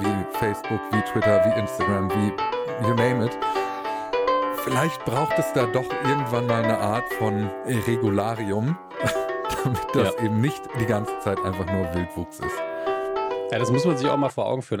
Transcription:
<<
  \new Staff \with { instrumentName = "Lute" } { \time 3/4 \key e \minor \tempo 4 = 102 g'8 a'8 g'8 fis'8 e'4 | \key g \major fis'8 g'8 a'16 b'8 c''16 b'8. a'16 | g'8 a'8 b'16 c''8 d''16 c''8. a'16 | e'8 fis'8 g'16 a'8 b'16 d'16 e'8 fis'16 |
g'2 r4 | \key e \minor e'16 g'16 fis'16 a'16 g'16 a'16 c''16 b'16 a'8 g'8 | fis'8 g'8 fis'16 dis'16 e'16 c'16 dis'8. fis'16 | e'8 g'8 a'16 b'8 c''16 b'16 g'16 a'8 | }
  \new Staff \with { instrumentName = "Lute" } { \clef bass \time 3/4 \key e \minor << { e'2. | \key g \major d'2 d'4 | d'2 c'4 | c'4 b4 c'4 |
b2. | \key e \minor <e g b>2. | <dis a b>2. | <e g b>2. | } \\ { g,8 b,8 d8 e8 d8 c8 | b,8 c8 b,8 a,8 g,8 a,8 | b,8 a,8 g,8 b,8 c8 a,8 | d8 fis8 e8 e,8 d8 fis8 |
g,8 a,8 c8 b,8 a,8 fis,8 | r2. | r2. | r2. | } >> }
>>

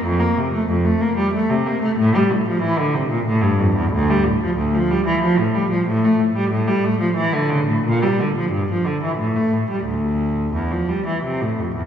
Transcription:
\new Staff \with { instrumentName = "Cello" } { \clef bass \time 3/4 \key f \major \tempo 4 = 92 f,16 bes16 c16 a16 f,16 a16 bes16 g16 a16 c16 bes16 a16 | a,16 g16 a,16 f16 e16 d16 c16 bes,16 a,16 g,16 f,16 e,16 | \key d \minor d,16 g16 a,16 f16 d,16 f16 g16 e16 f16 a,16 g16 f16 | a,16 a16 a,16 g16 a,16 g16 a16 f16 e16 d16 cis16 a,16 |
bes,16 g16 d16 f16 g,16 f16 d16 e16 a,16 a16 a,16 g16 | d,4 e,16 f16 g16 e16 c16 a,16 f,16 e,16 | }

